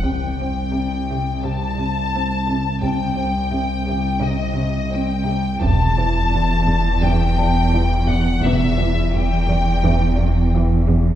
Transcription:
X:1
M:4/4
L:1/8
Q:1/4=86
K:Em
V:1 name="Celesta"
f'4- f' z3 | z8 | z4 z a3- | a3 z4 z |]
V:2 name="Violin section"
g4 a4 | g4 _e2 g2 | a4 g3 f | e2 g4 z2 |]
V:3 name="Cello section" clef=bass
C, C C, C, C, C, C C, | C, C C, C, C, C, C C, | E,, E, E,, E,, E,, E,, E, E,, | E,, E, E,, E,, E,, E,, E, E,, |]
V:4 name="Cello section" clef=bass
C,,8 | C,,8 | E,,8 | E,,8 |]
V:5 name="Double bass section" clef=bass
C,,2 z6 | C,,2 z6 | E,,,2 z6 | E,,,2 z6 |]
V:6 name="Sub bass" clef=bass
C,,8 | C,,8 | E,,,8 | E,,,8 |]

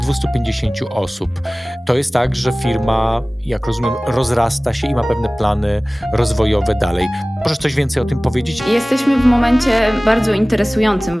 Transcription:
X:1
M:4/4
L:1/8
Q:1/4=151
K:Fm
V:1 name="Grand piano"
g f =e d c3 e | f z3 [Gg] [Acfa] [FAcf]2 | z2 [Bb] [ceac'] [Acea]2 z2 | [Aefa] [Bb] [Aefa]2 z2 f e |
=e f g a g [_e=e] z2 | [G,G]2 [B,B] [Gg]2 [B,B]2 [Ee]- | [Ee] [Cc]2 [Ee]2 [Cc]2 [Gg] |]
V:2 name="Trumpet"
z8 | z8 | z8 | z8 |
z8 | z3 D4 E | F A3 z4 |]
V:3 name="Upright bass" clef=bass
C,,3 G,,2 G,, F,,2- | F,,3 C,,3 A,,,2- | A,,,3 E,,2 E,, D,,2- | D,,3 D,,3 C,,2- |
C,,3 G,,2 F,, E,,2- | E,,3 B,,,3 F,,,2- | F,,,3 C,,3 G,,,2 |]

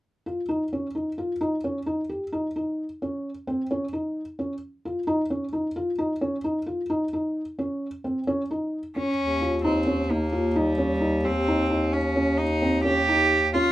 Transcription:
X:1
M:5/4
L:1/8
Q:1/4=131
K:Ebmix
V:1 name="Felt piano"
z F E D E F E D E G | E E2 D2 C D E2 D | z F E D E F E D E F | E E2 D2 C D E2 D |
z F E D E F E D E G | E E2 D2 C D E2 D |]
V:2 name="Cello"
z8 z2 | z8 z2 | z8 z2 | z8 z D- |
D2 C2 B,2 G,3 C- | C2 D2 E2 G3 F |]
V:3 name="Bass clarinet" clef=bass
z8 z2 | z8 z2 | z8 z2 | z8 z2 |
E,,8- E,,2- | E,,8- E,,2 |]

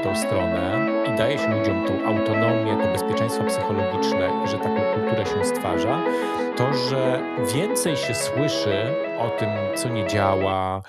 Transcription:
X:1
M:4/4
L:1/16
Q:1/4=92
K:A
V:1 name="Violin"
e c e c e c e c e c e c e c e c | A c A c A c A c A c A c A c A c | G B G B G B G B G B G B G B G B | c e c e c e c e c e c e c e c e |]
V:2 name="Grand piano"
(3A,,2 E2 C2 (3E2 A2 E2 (3E,2 E2 C2 (3E2 A2 E2 | (3F,,2 F2 C2 (3F2 A2 F2 (3C,2 F2 C2 (3F2 A2 F2 | (3E,,2 G2 E2 (3G2 B2 G2 (3B,,2 G2 E2 (3G2 B2 G2 | (3C,,2 G2 E2 (3G2 c2 G2 (3G,,2 G2 E2 (3G2 c2 G2 |]
V:3 name="Cello" clef=bass
A, C A, C A, C A, C A, C A, C A, C A, C | A, F, A, F, A, F, A, F, A, F, A, F, A, F, A, F, | G, B, G, B, G, B, G, B, G, B, G, B, G, B, G, B, | G, E, G, E, G, E, G, E, G, E, G, E, G, E, G, E, |]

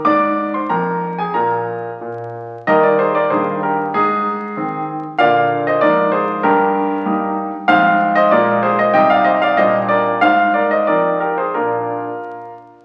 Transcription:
X:1
M:2/4
L:1/16
Q:1/4=94
K:Eb
V:1 name="Grand piano"
[dd']3 [cc'] [Bb]3 [Aa] | [Bb]6 z2 | [Be] [Bd] [Ac] [Bd] [Ac]2 [GB]2 | [EA]6 z2 |
[df]3 [ce] [Bd]2 [Ac]2 | [GB]6 z2 | [cf]3 [ce] [Bd]2 [Ac] [ce] | [eg] [df] [ce] [df] [ce]2 [Bd]2 |
[cf]2 [Bd] [ce] [Bd]2 [GB] [Ac] | [FB]6 z2 |]
V:2 name="Grand piano" clef=bass
A,,4 F,,4 | B,,4 B,,4 | [E,,G,B,E]4 [G,,E,B,E]4 | A,,4 [E,C]4 |
[B,,D,B,F]4 [A,,F,B,F]4 | G,,4 [G,B,E]4 | [A,,F,CF]4 [B,,A,B,F]4 | [C,G,E]4 [B,,G,B,D]4 |
A,,4 [F,CE]4 | [B,,B,D]4 z4 |]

